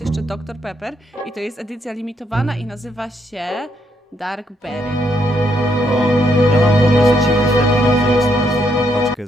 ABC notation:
X:1
M:4/4
L:1/8
Q:1/4=53
K:none
V:1 name="Violin section"
z8 | [_ad']8 |]
V:2 name="Violin section"
z8 | _e8 |]
V:3 name="Violin section"
z2 [G_d]2 z2 [Gd]2 | _c8 |]
V:4 name="Viola section"
z8 | _C8 |]
V:5 name="Cello section" clef=bass
_E,,2 z2 _B,,2 z2 | _A,,8 |]
V:6 name="Double bass section" clef=bass
_E,,2 z2 _B,,,2 z2 | _A,,,8 |]